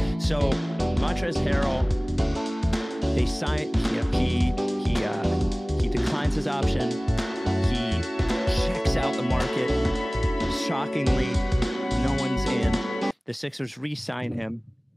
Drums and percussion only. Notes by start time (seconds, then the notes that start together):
0.24 kick, closed hi-hat
0.41 kick, closed hi-hat
0.52 snare, closed hi-hat
0.80 closed hi-hat
0.97 kick, snare, closed hi-hat
1.08 closed hi-hat
1.36 closed hi-hat
1.52 kick, snare, closed hi-hat
1.62 snare, closed hi-hat
1.80 kick
1.91 kick, closed hi-hat
2.08 closed hi-hat
2.18 kick, closed hi-hat, crash
2.35 closed hi-hat
2.46 closed hi-hat
2.63 kick, closed hi-hat
2.73 snare, clap, closed hi-hat
2.91 closed hi-hat
3.02 open hi-hat
3.18 kick, closed hi-hat
3.29 closed hi-hat
3.46 closed hi-hat
3.58 closed hi-hat
3.74 kick, snare, closed hi-hat
3.85 snare, clap, closed hi-hat
4.02 kick, closed hi-hat
4.13 kick, open hi-hat
4.30 closed hi-hat
4.41 kick, closed hi-hat
4.58 closed hi-hat
4.68 closed hi-hat
4.85 kick, closed hi-hat
4.96 snare, clap, closed hi-hat
5.13 closed hi-hat
5.24 open hi-hat
5.41 kick, closed hi-hat
5.52 closed hi-hat
5.69 closed hi-hat
5.80 kick, closed hi-hat
5.97 snare, closed hi-hat
6.07 snare, clap, closed hi-hat
6.25 kick, closed hi-hat
6.35 open hi-hat
6.52 closed hi-hat
6.63 kick, closed hi-hat
6.81 closed hi-hat
6.91 closed hi-hat
7.08 kick, closed hi-hat
7.18 snare, clap, closed hi-hat
7.36 closed hi-hat
7.46 open hi-hat
7.64 kick, closed hi-hat
7.75 closed hi-hat
7.92 closed hi-hat
8.03 closed hi-hat
8.19 kick, snare, closed hi-hat
8.29 snare, clap, closed hi-hat
8.47 kick, closed hi-hat
8.57 kick, open hi-hat
8.75 closed hi-hat
8.85 kick, closed hi-hat
9.03 closed hi-hat
9.13 closed hi-hat
9.30 kick, closed hi-hat
9.40 snare, clap, closed hi-hat
9.58 closed hi-hat
9.68 open hi-hat
9.85 kick, snare, closed hi-hat
9.96 closed hi-hat
10.13 closed hi-hat
10.23 kick, closed hi-hat
10.40 snare, closed hi-hat
11.06 kick, closed hi-hat, crash, tambourine
11.34 kick, closed hi-hat, tambourine
11.52 kick, closed hi-hat
11.62 snare, closed hi-hat, tambourine
11.91 open hi-hat, tambourine
12.08 closed hi-hat
12.18 closed hi-hat, tambourine
12.46 closed hi-hat, tambourine
12.63 kick, closed hi-hat
12.73 snare, closed hi-hat, tambourine
13.01 open hi-hat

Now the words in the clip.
So Montrezl Harrell, they signed. You know, he he uh, he declines his option. He checks out the market shockingly, no one's in. The Sixers re-sign him,